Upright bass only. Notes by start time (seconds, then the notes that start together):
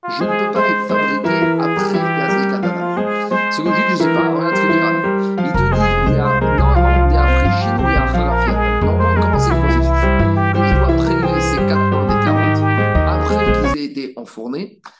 5.54 F1
6.06 C2
6.58 C2
7.44 G2
7.79 C2
7.96 A#1
8.81 F2
9.33 C2
10.19 G2
10.71 C2
11.57 G2
12.09 G#2
12.95 D#2
13.46 A#1